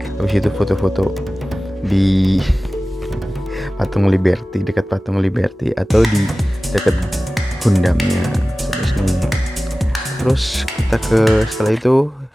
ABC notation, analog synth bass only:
X:1
M:4/4
L:1/16
Q:"Swing 16ths" 1/4=123
K:Bdor
V:1 name="Analog synth bass" clef=bass
B,,,16 | F,,,16 | z16 | B,,, z4 z F,,, z A,,, z B,,, z4 z |
z6 F,,, z F,,,3 B,,, B,,, z A,,,2 | F,,, z4 z C,, z E,,, z F,,, z4 z |]